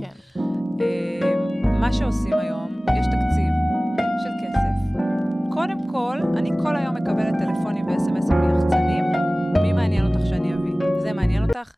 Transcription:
0.35 1.14 F3 medium
0.35 1.15 G3 medium
0.35 1.15 A#3 medium
0.35 1.16 C#4 medium
0.40 1.17 D#4 medium
0.80 1.23 A#4 medium
1.20 1.59 F3 medium
1.20 1.60 G3 medium
1.20 1.61 A#3 medium
1.20 1.61 C#4 medium
1.20 2.35 C#5 loud
1.25 1.62 D#4 medium
1.62 2.25 G#1 medium
1.62 2.79 F#3 medium
1.62 2.79 G#3 medium
1.62 2.80 A#3 medium
1.62 2.81 B3 medium
1.66 2.81 D#4 medium
2.32 2.89 D#5 medium
2.86 3.26 B1 loud
2.86 3.65 F#3 medium
2.86 3.65 G#3 medium
2.86 3.66 A#3 medium
2.86 3.67 B3 medium
2.86 3.94 F#5 loud
2.91 2.98 C#4 medium
2.97 3.70 D#4 medium
3.31 3.67 D#2 medium
3.70 4.87 F#3 medium
3.70 4.87 G#3 medium
3.70 4.88 A#3 medium
3.70 4.89 B3 medium
3.74 4.89 D#4 medium
3.98 4.56 F5 loud
4.54 4.92 F#1 medium
4.54 5.75 G5 medium
4.94 6.12 F3 medium
4.94 6.12 G3 medium
4.94 6.13 A3 medium
4.94 6.14 B3 medium
4.99 6.14 D4 medium
6.19 6.98 F3 medium
6.19 6.98 G3 medium
6.19 6.99 A3 medium
6.19 6.99 B3 medium
6.19 6.46 D5 medium
6.23 7.00 E3 medium
6.50 6.63 E5 medium
6.65 7.03 F5 medium
7.04 7.82 F3 medium
7.04 7.83 G3 medium
7.04 7.83 A3 medium
7.04 7.84 B3 medium
7.04 7.31 G5 medium
7.09 7.84 D4 medium
7.34 7.46 G5 medium
7.48 7.86 B5 medium
7.86 8.26 F3 medium
7.86 8.26 G3 medium
7.86 8.27 A3 medium
7.86 8.27 B3 medium
7.86 8.27 A5 medium
7.90 8.28 C#4 medium
8.28 8.92 D#2 loud
8.28 9.45 D#3 loud
8.28 9.46 F#3 loud
8.28 9.46 A#3 loud
8.28 9.47 C#4 loud
8.33 9.48 F3 loud
8.72 9.10 F#5 loud
9.13 9.56 F5 loud
9.52 9.98 F#2 medium
9.52 10.31 D#3 medium
9.52 10.32 F#3 medium
9.52 10.32 A#3 medium
9.52 10.33 C#4 medium
9.52 10.84 D#5 loud
9.57 10.33 F#4 medium
9.97 10.34 A#1 medium
10.36 11.53 D#3 medium
10.36 11.53 F#3 medium
10.36 11.53 A#3 medium
10.36 11.53 C#4 medium
10.40 11.53 F4 medium
10.80 11.51 C#5 medium
11.22 11.53 A1 medium
11.49 11.53 A#4 medium

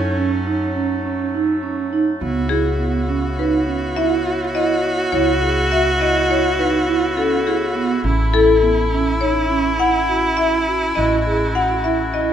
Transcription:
0.00 2.17 F#2 medium
0.00 2.17 F#3 medium
0.00 2.17 A3 medium
0.00 1.93 C#4 medium
0.00 2.19 D#4 medium
0.00 1.59 A4 medium
0.17 0.35 C#4 medium
0.47 0.64 D#4 medium
0.76 0.93 C#4 medium
1.05 1.23 C#4 medium
1.34 1.52 D#4 medium
1.63 1.81 C#4 medium
1.93 2.10 D#4 medium
2.21 5.09 C#2 medium
2.21 7.85 C#3 medium
2.21 2.39 B3 medium
2.21 7.85 B3 soft
2.21 10.93 E4 medium
2.21 8.06 F#4 loud
2.49 2.69 E4 medium
2.49 3.04 G#4 medium
2.79 2.97 B3 medium
3.09 3.27 C#4 medium
3.38 3.56 D#4 medium
3.38 3.99 B4 medium
3.67 3.85 C#4 medium
3.96 4.14 E4 medium
3.96 4.57 E5 medium
4.25 4.43 F#4 medium
4.54 4.72 E4 medium
4.54 5.15 D#5 medium
4.84 5.01 F#4 medium
5.12 8.01 C#2 medium
5.12 5.30 E4 medium
5.12 5.67 C#5 medium
5.41 5.59 G#4 medium
5.71 5.89 F#4 medium
5.71 5.99 E5 medium
6.00 6.18 E4 medium
6.00 6.31 D#5 medium
6.29 6.47 E4 medium
6.29 6.57 C#5 medium
6.58 6.76 D#4 medium
6.58 7.14 B4 medium
6.87 7.05 E4 medium
7.17 7.35 C#4 medium
7.17 7.30 A4 medium
7.46 7.64 E4 medium
7.46 7.88 G#4 medium
7.75 7.93 B3 medium
8.02 10.92 A1 medium
8.02 12.32 A3 medium
8.02 12.32 C#4 medium
8.02 8.22 C#4 medium
8.02 12.32 E4 medium
8.33 8.51 E4 medium
8.33 8.88 A4 loud
8.63 8.81 B3 medium
8.92 9.10 C#4 medium
9.21 9.39 D#4 medium
9.21 9.76 C#5 medium
9.51 9.69 C#4 medium
9.79 9.97 E4 medium
9.79 10.34 F#5 medium
10.09 10.27 F#4 medium
10.37 10.56 E4 medium
10.37 10.98 E5 medium
10.68 10.86 F#4 medium
10.95 12.32 A1 medium
10.95 11.15 E4 medium
10.95 12.32 F#4 medium
10.95 11.56 D#5 medium
11.27 11.44 G#4 medium
11.55 11.73 F#4 medium
11.55 11.85 F#5 medium
11.84 12.03 E4 medium
11.84 12.14 E5 medium
12.14 12.32 E4 medium
12.14 12.32 D#5 medium

